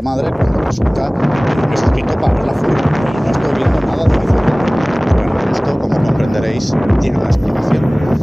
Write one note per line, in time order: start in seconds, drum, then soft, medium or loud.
0.41 kick loud
0.41 closed hi-hat medium
0.82 kick medium
0.82 closed hi-hat medium
1.23 snare loud
1.23 closed hi-hat medium
1.47 snare soft
1.63 snare soft
1.63 closed hi-hat medium
1.86 kick medium
2.03 closed hi-hat medium
2.27 kick medium
2.44 closed hi-hat medium
2.68 snare soft
2.84 snare loud
2.84 closed hi-hat medium
3.25 snare soft
3.25 closed hi-hat medium
3.66 kick loud
3.66 open hi-hat medium
4.06 kick medium
4.06 closed hi-hat medium
4.29 kick medium
4.47 snare loud
4.47 closed hi-hat medium
4.87 closed hi-hat medium
5.10 kick medium
5.28 closed hi-hat medium
5.68 closed hi-hat medium
5.92 snare soft
6.08 snare loud
6.08 closed hi-hat medium
6.32 closed hi-hat soft
6.49 closed hi-hat medium
6.73 snare soft
6.89 kick loud
6.89 closed hi-hat medium
7.30 kick medium
7.30 closed hi-hat medium
7.71 snare loud
7.71 closed hi-hat medium
7.95 snare soft
8.12 snare soft
8.12 closed hi-hat medium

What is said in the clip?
madre cuando resulta que me suscrito para ver la furgoneta y no estoy viendo nada de la furgoneta esto, como comprenderéis, tiene una explicación.